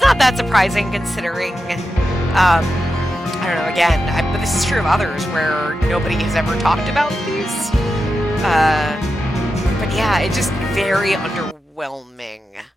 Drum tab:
CC |------------------|x-----------------|------------------|------------------|
HH |x-----x-----------|------x-----x-----|x-----x-----x-----|x-----x-----x-----|
SD |------o-----o-o-o-|------o-----o-----|------o-----o-----|------o-----o-----|
BD |o-----------------|o-----------------|o-----------------|o-----------------|

CC |------------------|x-----------------|
HH |x-----x-----x-----|x-----x-----x-----|
SD |------o-----o--o-o|------o-----o-----|
BD |o-----------------|o-----------------|